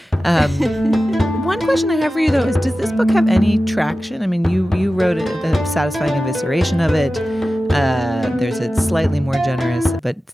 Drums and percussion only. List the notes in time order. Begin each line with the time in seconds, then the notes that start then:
0.12 frame drum
0.39 frame drum
0.93 frame drum
1.19 frame drum
1.74 frame drum
2.28 frame drum
2.55 frame drum
3.09 frame drum
3.36 frame drum
3.90 frame drum
4.44 frame drum
4.72 frame drum
5.26 frame drum
5.53 frame drum
6.06 frame drum
6.61 frame drum
6.88 frame drum
7.42 frame drum
7.70 frame drum
8.24 frame drum
8.77 frame drum
9.04 frame drum
9.58 frame drum
9.85 frame drum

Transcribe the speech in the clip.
Um, one question I have for you though is: Does this book have any traction? I mean, you you wrote it, the satisfying evisceration of it. Uh, there's a slightly more generous, but